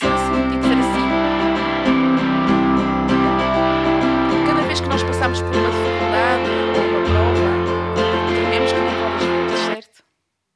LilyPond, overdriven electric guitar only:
\new Staff \with { instrumentName = "Overdriven electric guitar" } { \clef bass \time 4/4 \key c \major \tempo 4 = 98 c4 g8 e'8 d'8 g8 e8 g8 | c4 g8 e'8 d'8 g8 e8 f,8 | f,4 a8 f'8 c'8 a8 f8 a8 | f,4 a8 f'8 c'8 a8 f8 a8 | }